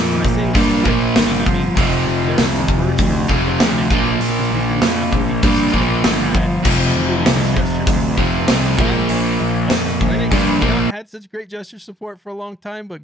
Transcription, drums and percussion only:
0.10 snare soft
0.25 kick medium
0.55 kick loud
0.55 open hi-hat medium
0.86 kick medium
1.16 snare loud
1.16 open hi-hat medium
1.46 kick medium
1.77 kick loud
1.77 open hi-hat medium
2.38 snare loud
2.38 open hi-hat medium
2.53 snare soft
2.68 kick medium
2.98 kick loud
2.98 open hi-hat medium
3.29 kick medium
3.60 snare loud
3.60 open hi-hat medium
3.91 kick loud
4.21 open hi-hat medium
4.82 snare loud
4.82 open hi-hat medium
5.13 kick medium
5.43 kick loud
5.43 open hi-hat medium
5.74 kick medium
6.04 snare loud
6.04 open hi-hat medium
6.35 kick medium
6.65 kick loud
6.65 crash loud
7.26 snare loud
7.26 open hi-hat medium
7.42 snare soft
7.57 kick medium
7.87 kick loud
7.87 open hi-hat medium
8.18 kick medium
8.48 snare loud
8.48 open hi-hat medium
8.79 kick loud
9.09 open hi-hat medium
9.70 snare loud
9.70 open hi-hat medium
9.85 snare soft
10.01 kick medium
10.32 kick loud
10.32 open hi-hat medium
10.62 kick medium

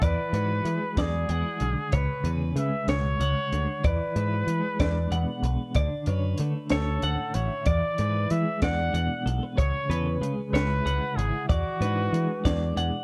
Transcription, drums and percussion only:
0.02 kick loud
0.02 closed hi-hat loud
0.34 closed hi-hat medium
0.65 closed hi-hat medium
0.97 kick medium
0.97 snare loud
0.97 closed hi-hat medium
1.29 closed hi-hat medium
1.60 closed hi-hat medium
1.92 kick loud
1.92 closed hi-hat medium
2.25 closed hi-hat medium
2.57 closed hi-hat medium
2.88 snare loud
2.88 closed hi-hat medium
3.21 closed hi-hat medium
3.53 closed hi-hat medium
3.84 kick loud
3.84 closed hi-hat medium
4.16 closed hi-hat medium
4.48 closed hi-hat medium
4.80 kick medium
4.80 snare loud
4.80 closed hi-hat medium
5.12 closed hi-hat medium
5.44 closed hi-hat medium
5.75 kick loud
5.75 closed hi-hat loud
6.06 closed hi-hat medium
6.38 closed hi-hat medium
6.70 snare loud
6.70 closed hi-hat medium
7.02 closed hi-hat medium
7.34 closed hi-hat medium
7.66 kick loud
7.66 closed hi-hat loud
7.98 closed hi-hat medium
8.30 closed hi-hat medium
8.62 kick medium
8.62 snare loud
8.62 closed hi-hat medium
8.95 closed hi-hat medium
9.27 closed hi-hat medium
9.58 kick loud
9.58 closed hi-hat medium
9.91 closed hi-hat medium
10.23 closed hi-hat medium
10.55 snare loud
10.55 closed hi-hat medium
10.87 closed hi-hat medium
11.19 closed hi-hat medium
11.50 kick loud
11.50 closed hi-hat loud
11.82 closed hi-hat medium
12.14 closed hi-hat medium
12.45 kick medium
12.45 snare loud
12.45 closed hi-hat loud
12.77 closed hi-hat medium

